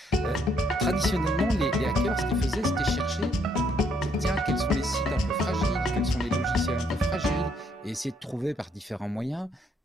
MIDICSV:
0, 0, Header, 1, 7, 480
1, 0, Start_track
1, 0, Key_signature, 2, "major"
1, 0, Tempo, 459067
1, 137, Time_signature, 4, 2, 24, 8
1, 9624, End_track
2, 0, Start_track
2, 0, Title_t, "Clean electric guitar"
2, 0, Program_c, 0, 27
2, 138, Note_on_c, 0, 66, 83
2, 250, Note_off_c, 0, 66, 0
2, 259, Note_on_c, 0, 74, 67
2, 362, Note_off_c, 0, 74, 0
2, 608, Note_on_c, 0, 74, 73
2, 724, Note_off_c, 0, 74, 0
2, 735, Note_on_c, 0, 78, 79
2, 839, Note_off_c, 0, 78, 0
2, 844, Note_on_c, 0, 66, 68
2, 962, Note_off_c, 0, 66, 0
2, 971, Note_on_c, 0, 74, 76
2, 1077, Note_off_c, 0, 74, 0
2, 1087, Note_on_c, 0, 76, 92
2, 1203, Note_off_c, 0, 76, 0
2, 1215, Note_on_c, 0, 64, 68
2, 1317, Note_off_c, 0, 64, 0
2, 1321, Note_on_c, 0, 73, 78
2, 1439, Note_off_c, 0, 73, 0
2, 1451, Note_on_c, 0, 76, 74
2, 1556, Note_off_c, 0, 76, 0
2, 1687, Note_on_c, 0, 73, 71
2, 1793, Note_off_c, 0, 73, 0
2, 1808, Note_on_c, 0, 76, 81
2, 1923, Note_off_c, 0, 76, 0
2, 1931, Note_on_c, 0, 64, 68
2, 2035, Note_off_c, 0, 64, 0
2, 2049, Note_on_c, 0, 74, 93
2, 2163, Note_off_c, 0, 74, 0
2, 2172, Note_on_c, 0, 78, 65
2, 2275, Note_off_c, 0, 78, 0
2, 2280, Note_on_c, 0, 66, 75
2, 2397, Note_off_c, 0, 66, 0
2, 2764, Note_on_c, 0, 74, 75
2, 2879, Note_off_c, 0, 74, 0
2, 2893, Note_on_c, 0, 78, 77
2, 2995, Note_off_c, 0, 78, 0
2, 3137, Note_on_c, 0, 74, 70
2, 3237, Note_off_c, 0, 74, 0
2, 3606, Note_on_c, 0, 76, 77
2, 3710, Note_off_c, 0, 76, 0
2, 3721, Note_on_c, 0, 64, 78
2, 3836, Note_off_c, 0, 64, 0
2, 3965, Note_on_c, 0, 66, 87
2, 4078, Note_off_c, 0, 66, 0
2, 4090, Note_on_c, 0, 74, 69
2, 4191, Note_off_c, 0, 74, 0
2, 4442, Note_on_c, 0, 74, 82
2, 4556, Note_off_c, 0, 74, 0
2, 4576, Note_on_c, 0, 78, 76
2, 4674, Note_off_c, 0, 78, 0
2, 4688, Note_on_c, 0, 66, 69
2, 4799, Note_off_c, 0, 66, 0
2, 4812, Note_on_c, 0, 74, 75
2, 4912, Note_off_c, 0, 74, 0
2, 4928, Note_on_c, 0, 76, 86
2, 5039, Note_off_c, 0, 76, 0
2, 5052, Note_on_c, 0, 64, 68
2, 5152, Note_off_c, 0, 64, 0
2, 5167, Note_on_c, 0, 73, 81
2, 5278, Note_off_c, 0, 73, 0
2, 5295, Note_on_c, 0, 76, 82
2, 5394, Note_off_c, 0, 76, 0
2, 5544, Note_on_c, 0, 73, 75
2, 5639, Note_off_c, 0, 73, 0
2, 5657, Note_on_c, 0, 76, 84
2, 5764, Note_off_c, 0, 76, 0
2, 5782, Note_on_c, 0, 64, 69
2, 5878, Note_off_c, 0, 64, 0
2, 5890, Note_on_c, 0, 74, 88
2, 6000, Note_off_c, 0, 74, 0
2, 6016, Note_on_c, 0, 78, 72
2, 6115, Note_off_c, 0, 78, 0
2, 6131, Note_on_c, 0, 66, 68
2, 6241, Note_off_c, 0, 66, 0
2, 6613, Note_on_c, 0, 74, 76
2, 6722, Note_off_c, 0, 74, 0
2, 6737, Note_on_c, 0, 78, 75
2, 6836, Note_off_c, 0, 78, 0
2, 6985, Note_on_c, 0, 74, 66
2, 7081, Note_off_c, 0, 74, 0
2, 7332, Note_on_c, 0, 74, 84
2, 7443, Note_off_c, 0, 74, 0
2, 7462, Note_on_c, 0, 76, 77
2, 7560, Note_off_c, 0, 76, 0
2, 7574, Note_on_c, 0, 74, 84
2, 7579, Note_on_c, 0, 69, 64
2, 7583, Note_on_c, 0, 66, 65
2, 7797, Note_off_c, 0, 69, 0
2, 7797, Note_off_c, 0, 74, 0
2, 7798, Note_off_c, 0, 66, 0
2, 9624, End_track
3, 0, Start_track
3, 0, Title_t, "Steel-string acoustic guitar"
3, 0, Program_c, 1, 25
3, 129, Note_on_c, 1, 57, 88
3, 256, Note_off_c, 1, 57, 0
3, 489, Note_on_c, 1, 57, 66
3, 618, Note_off_c, 1, 57, 0
3, 851, Note_on_c, 1, 59, 73
3, 977, Note_off_c, 1, 59, 0
3, 1093, Note_on_c, 1, 57, 80
3, 1218, Note_off_c, 1, 57, 0
3, 1464, Note_on_c, 1, 61, 69
3, 1588, Note_off_c, 1, 61, 0
3, 1823, Note_on_c, 1, 57, 70
3, 1946, Note_off_c, 1, 57, 0
3, 2052, Note_on_c, 1, 59, 84
3, 2177, Note_off_c, 1, 59, 0
3, 2419, Note_on_c, 1, 59, 73
3, 2544, Note_off_c, 1, 59, 0
3, 2768, Note_on_c, 1, 61, 70
3, 2893, Note_off_c, 1, 61, 0
3, 3011, Note_on_c, 1, 59, 90
3, 3135, Note_off_c, 1, 59, 0
3, 3371, Note_on_c, 1, 62, 75
3, 3496, Note_off_c, 1, 62, 0
3, 3715, Note_on_c, 1, 59, 73
3, 3843, Note_off_c, 1, 59, 0
3, 3959, Note_on_c, 1, 57, 92
3, 4086, Note_off_c, 1, 57, 0
3, 4326, Note_on_c, 1, 57, 73
3, 4452, Note_off_c, 1, 57, 0
3, 4686, Note_on_c, 1, 59, 74
3, 4811, Note_off_c, 1, 59, 0
3, 4915, Note_on_c, 1, 57, 88
3, 5043, Note_off_c, 1, 57, 0
3, 5287, Note_on_c, 1, 61, 73
3, 5413, Note_off_c, 1, 61, 0
3, 5639, Note_on_c, 1, 57, 74
3, 5766, Note_off_c, 1, 57, 0
3, 6236, Note_on_c, 1, 59, 73
3, 6366, Note_off_c, 1, 59, 0
3, 6594, Note_on_c, 1, 61, 68
3, 6723, Note_off_c, 1, 61, 0
3, 6848, Note_on_c, 1, 59, 82
3, 6973, Note_off_c, 1, 59, 0
3, 7215, Note_on_c, 1, 62, 69
3, 7340, Note_off_c, 1, 62, 0
3, 7577, Note_on_c, 1, 62, 75
3, 7719, Note_off_c, 1, 62, 0
3, 9624, End_track
4, 0, Start_track
4, 0, Title_t, "Fingered electric bass"
4, 0, Program_c, 2, 33
4, 131, Note_on_c, 2, 38, 87
4, 753, Note_off_c, 2, 38, 0
4, 849, Note_on_c, 2, 33, 83
4, 960, Note_off_c, 2, 33, 0
4, 971, Note_on_c, 2, 38, 74
4, 1073, Note_off_c, 2, 38, 0
4, 1091, Note_on_c, 2, 37, 100
4, 1505, Note_off_c, 2, 37, 0
4, 1569, Note_on_c, 2, 37, 90
4, 1680, Note_off_c, 2, 37, 0
4, 1813, Note_on_c, 2, 37, 83
4, 2019, Note_off_c, 2, 37, 0
4, 2045, Note_on_c, 2, 35, 91
4, 2666, Note_off_c, 2, 35, 0
4, 2766, Note_on_c, 2, 42, 78
4, 2876, Note_off_c, 2, 42, 0
4, 2900, Note_on_c, 2, 35, 85
4, 2995, Note_off_c, 2, 35, 0
4, 3006, Note_on_c, 2, 40, 91
4, 3419, Note_off_c, 2, 40, 0
4, 3484, Note_on_c, 2, 40, 90
4, 3594, Note_off_c, 2, 40, 0
4, 3727, Note_on_c, 2, 35, 92
4, 3933, Note_off_c, 2, 35, 0
4, 3963, Note_on_c, 2, 38, 96
4, 4583, Note_off_c, 2, 38, 0
4, 4673, Note_on_c, 2, 33, 82
4, 4787, Note_off_c, 2, 33, 0
4, 4797, Note_on_c, 2, 36, 83
4, 4900, Note_off_c, 2, 36, 0
4, 4923, Note_on_c, 2, 37, 103
4, 5337, Note_off_c, 2, 37, 0
4, 5403, Note_on_c, 2, 37, 96
4, 5512, Note_off_c, 2, 37, 0
4, 5638, Note_on_c, 2, 40, 82
4, 5847, Note_off_c, 2, 40, 0
4, 5884, Note_on_c, 2, 35, 94
4, 6505, Note_off_c, 2, 35, 0
4, 6601, Note_on_c, 2, 42, 87
4, 6712, Note_off_c, 2, 42, 0
4, 6738, Note_on_c, 2, 35, 76
4, 6833, Note_off_c, 2, 35, 0
4, 6849, Note_on_c, 2, 40, 93
4, 7262, Note_off_c, 2, 40, 0
4, 7328, Note_on_c, 2, 40, 91
4, 7437, Note_off_c, 2, 40, 0
4, 7569, Note_on_c, 2, 38, 91
4, 7793, Note_off_c, 2, 38, 0
4, 9624, End_track
5, 0, Start_track
5, 0, Title_t, "Muted steel-string acoustic guitar strokes"
5, 5868, Note_on_c, 9, 29, 87
5, 5973, Note_off_c, 9, 29, 0
5, 9624, End_track
6, 0, Start_track
6, 0, Title_t, "Shekere"
6, 142, Note_on_c, 9, 82, 98
6, 247, Note_off_c, 9, 82, 0
6, 384, Note_on_c, 9, 82, 67
6, 489, Note_off_c, 9, 82, 0
6, 612, Note_on_c, 9, 82, 93
6, 717, Note_off_c, 9, 82, 0
6, 849, Note_on_c, 9, 82, 70
6, 954, Note_off_c, 9, 82, 0
6, 1084, Note_on_c, 9, 82, 87
6, 1189, Note_off_c, 9, 82, 0
6, 1323, Note_on_c, 9, 82, 72
6, 1427, Note_off_c, 9, 82, 0
6, 1572, Note_on_c, 9, 82, 85
6, 1677, Note_off_c, 9, 82, 0
6, 1812, Note_on_c, 9, 82, 70
6, 1917, Note_off_c, 9, 82, 0
6, 2048, Note_on_c, 9, 82, 94
6, 2152, Note_off_c, 9, 82, 0
6, 2530, Note_on_c, 9, 82, 93
6, 2634, Note_off_c, 9, 82, 0
6, 2771, Note_on_c, 9, 82, 70
6, 2876, Note_off_c, 9, 82, 0
6, 3006, Note_on_c, 9, 82, 94
6, 3111, Note_off_c, 9, 82, 0
6, 3249, Note_on_c, 9, 82, 67
6, 3354, Note_off_c, 9, 82, 0
6, 3486, Note_on_c, 9, 82, 87
6, 3590, Note_off_c, 9, 82, 0
6, 3731, Note_on_c, 9, 82, 72
6, 3835, Note_off_c, 9, 82, 0
6, 3971, Note_on_c, 9, 82, 95
6, 4075, Note_off_c, 9, 82, 0
6, 4201, Note_on_c, 9, 82, 71
6, 4306, Note_off_c, 9, 82, 0
6, 4454, Note_on_c, 9, 82, 98
6, 4559, Note_off_c, 9, 82, 0
6, 4931, Note_on_c, 9, 82, 100
6, 5036, Note_off_c, 9, 82, 0
6, 5177, Note_on_c, 9, 82, 77
6, 5281, Note_off_c, 9, 82, 0
6, 5427, Note_on_c, 9, 82, 97
6, 5531, Note_off_c, 9, 82, 0
6, 5660, Note_on_c, 9, 82, 81
6, 5764, Note_off_c, 9, 82, 0
6, 5900, Note_on_c, 9, 82, 103
6, 6004, Note_off_c, 9, 82, 0
6, 6137, Note_on_c, 9, 82, 73
6, 6242, Note_off_c, 9, 82, 0
6, 6385, Note_on_c, 9, 82, 106
6, 6490, Note_off_c, 9, 82, 0
6, 6617, Note_on_c, 9, 82, 73
6, 6722, Note_off_c, 9, 82, 0
6, 6869, Note_on_c, 9, 82, 94
6, 6974, Note_off_c, 9, 82, 0
6, 7110, Note_on_c, 9, 82, 69
6, 7215, Note_off_c, 9, 82, 0
6, 7348, Note_on_c, 9, 82, 91
6, 7453, Note_off_c, 9, 82, 0
6, 7588, Note_on_c, 9, 82, 80
6, 7693, Note_off_c, 9, 82, 0
6, 9624, End_track
7, 0, Start_track
7, 0, Title_t, "Drums"
7, 132, Note_on_c, 9, 36, 90
7, 236, Note_off_c, 9, 36, 0
7, 367, Note_on_c, 9, 37, 73
7, 367, Note_on_c, 9, 42, 52
7, 375, Note_on_c, 9, 64, 61
7, 471, Note_off_c, 9, 37, 0
7, 471, Note_off_c, 9, 42, 0
7, 480, Note_off_c, 9, 64, 0
7, 611, Note_on_c, 9, 36, 84
7, 716, Note_off_c, 9, 36, 0
7, 733, Note_on_c, 9, 37, 70
7, 838, Note_off_c, 9, 37, 0
7, 847, Note_on_c, 9, 63, 65
7, 850, Note_on_c, 9, 42, 53
7, 952, Note_off_c, 9, 63, 0
7, 955, Note_off_c, 9, 42, 0
7, 1090, Note_on_c, 9, 36, 85
7, 1092, Note_on_c, 9, 37, 69
7, 1194, Note_off_c, 9, 36, 0
7, 1196, Note_off_c, 9, 37, 0
7, 1329, Note_on_c, 9, 42, 54
7, 1434, Note_off_c, 9, 42, 0
7, 1452, Note_on_c, 9, 37, 68
7, 1557, Note_off_c, 9, 37, 0
7, 1569, Note_on_c, 9, 36, 85
7, 1570, Note_on_c, 9, 63, 72
7, 1673, Note_off_c, 9, 36, 0
7, 1675, Note_off_c, 9, 63, 0
7, 1697, Note_on_c, 9, 63, 68
7, 1802, Note_off_c, 9, 63, 0
7, 1807, Note_on_c, 9, 37, 68
7, 1807, Note_on_c, 9, 42, 49
7, 1818, Note_on_c, 9, 64, 64
7, 1911, Note_off_c, 9, 37, 0
7, 1911, Note_off_c, 9, 42, 0
7, 1922, Note_off_c, 9, 64, 0
7, 1944, Note_on_c, 9, 63, 68
7, 2047, Note_on_c, 9, 36, 93
7, 2048, Note_off_c, 9, 63, 0
7, 2152, Note_off_c, 9, 36, 0
7, 2288, Note_on_c, 9, 37, 68
7, 2288, Note_on_c, 9, 42, 51
7, 2301, Note_on_c, 9, 64, 58
7, 2392, Note_off_c, 9, 37, 0
7, 2392, Note_off_c, 9, 42, 0
7, 2405, Note_off_c, 9, 64, 0
7, 2420, Note_on_c, 9, 63, 74
7, 2524, Note_off_c, 9, 63, 0
7, 2526, Note_on_c, 9, 36, 89
7, 2630, Note_off_c, 9, 36, 0
7, 2649, Note_on_c, 9, 37, 67
7, 2753, Note_off_c, 9, 37, 0
7, 2768, Note_on_c, 9, 42, 49
7, 2768, Note_on_c, 9, 64, 69
7, 2872, Note_off_c, 9, 42, 0
7, 2873, Note_off_c, 9, 64, 0
7, 3006, Note_on_c, 9, 37, 70
7, 3007, Note_on_c, 9, 36, 86
7, 3111, Note_off_c, 9, 36, 0
7, 3111, Note_off_c, 9, 37, 0
7, 3247, Note_on_c, 9, 42, 50
7, 3351, Note_off_c, 9, 42, 0
7, 3374, Note_on_c, 9, 37, 69
7, 3478, Note_off_c, 9, 37, 0
7, 3484, Note_on_c, 9, 63, 71
7, 3486, Note_on_c, 9, 36, 92
7, 3588, Note_off_c, 9, 63, 0
7, 3590, Note_off_c, 9, 36, 0
7, 3616, Note_on_c, 9, 63, 66
7, 3721, Note_off_c, 9, 63, 0
7, 3727, Note_on_c, 9, 42, 51
7, 3736, Note_on_c, 9, 64, 70
7, 3832, Note_off_c, 9, 42, 0
7, 3841, Note_off_c, 9, 64, 0
7, 3857, Note_on_c, 9, 63, 76
7, 3962, Note_off_c, 9, 63, 0
7, 3964, Note_on_c, 9, 36, 88
7, 4069, Note_off_c, 9, 36, 0
7, 4204, Note_on_c, 9, 37, 67
7, 4204, Note_on_c, 9, 42, 53
7, 4204, Note_on_c, 9, 64, 62
7, 4308, Note_off_c, 9, 37, 0
7, 4308, Note_off_c, 9, 42, 0
7, 4308, Note_off_c, 9, 64, 0
7, 4332, Note_on_c, 9, 63, 76
7, 4437, Note_off_c, 9, 63, 0
7, 4444, Note_on_c, 9, 36, 87
7, 4549, Note_off_c, 9, 36, 0
7, 4572, Note_on_c, 9, 37, 68
7, 4676, Note_off_c, 9, 37, 0
7, 4684, Note_on_c, 9, 63, 68
7, 4684, Note_on_c, 9, 64, 68
7, 4686, Note_on_c, 9, 42, 53
7, 4789, Note_off_c, 9, 63, 0
7, 4789, Note_off_c, 9, 64, 0
7, 4791, Note_off_c, 9, 42, 0
7, 4924, Note_on_c, 9, 36, 89
7, 4929, Note_on_c, 9, 37, 74
7, 5029, Note_off_c, 9, 36, 0
7, 5034, Note_off_c, 9, 37, 0
7, 5172, Note_on_c, 9, 42, 54
7, 5277, Note_off_c, 9, 42, 0
7, 5290, Note_on_c, 9, 37, 64
7, 5395, Note_off_c, 9, 37, 0
7, 5403, Note_on_c, 9, 36, 92
7, 5410, Note_on_c, 9, 63, 72
7, 5508, Note_off_c, 9, 36, 0
7, 5514, Note_off_c, 9, 63, 0
7, 5534, Note_on_c, 9, 63, 69
7, 5639, Note_off_c, 9, 63, 0
7, 5645, Note_on_c, 9, 64, 64
7, 5646, Note_on_c, 9, 37, 68
7, 5646, Note_on_c, 9, 42, 52
7, 5749, Note_off_c, 9, 64, 0
7, 5751, Note_off_c, 9, 37, 0
7, 5751, Note_off_c, 9, 42, 0
7, 5770, Note_on_c, 9, 63, 67
7, 5875, Note_off_c, 9, 63, 0
7, 5883, Note_on_c, 9, 36, 89
7, 5887, Note_on_c, 9, 64, 65
7, 5988, Note_off_c, 9, 36, 0
7, 5991, Note_off_c, 9, 64, 0
7, 6123, Note_on_c, 9, 37, 72
7, 6123, Note_on_c, 9, 42, 55
7, 6134, Note_on_c, 9, 64, 59
7, 6227, Note_off_c, 9, 37, 0
7, 6227, Note_off_c, 9, 42, 0
7, 6239, Note_off_c, 9, 64, 0
7, 6250, Note_on_c, 9, 63, 72
7, 6355, Note_off_c, 9, 63, 0
7, 6364, Note_on_c, 9, 36, 90
7, 6469, Note_off_c, 9, 36, 0
7, 6488, Note_on_c, 9, 37, 68
7, 6592, Note_off_c, 9, 37, 0
7, 6607, Note_on_c, 9, 42, 51
7, 6615, Note_on_c, 9, 63, 64
7, 6615, Note_on_c, 9, 64, 72
7, 6711, Note_off_c, 9, 42, 0
7, 6719, Note_off_c, 9, 63, 0
7, 6719, Note_off_c, 9, 64, 0
7, 6848, Note_on_c, 9, 36, 85
7, 6848, Note_on_c, 9, 37, 69
7, 6952, Note_off_c, 9, 36, 0
7, 6953, Note_off_c, 9, 37, 0
7, 7093, Note_on_c, 9, 42, 48
7, 7198, Note_off_c, 9, 42, 0
7, 7218, Note_on_c, 9, 37, 68
7, 7322, Note_off_c, 9, 37, 0
7, 7332, Note_on_c, 9, 36, 93
7, 7333, Note_on_c, 9, 63, 75
7, 7436, Note_off_c, 9, 36, 0
7, 7437, Note_off_c, 9, 63, 0
7, 7462, Note_on_c, 9, 63, 67
7, 7566, Note_off_c, 9, 63, 0
7, 7570, Note_on_c, 9, 49, 72
7, 7570, Note_on_c, 9, 63, 76
7, 7571, Note_on_c, 9, 36, 84
7, 7675, Note_off_c, 9, 49, 0
7, 7675, Note_off_c, 9, 63, 0
7, 7676, Note_off_c, 9, 36, 0
7, 9624, End_track
0, 0, End_of_file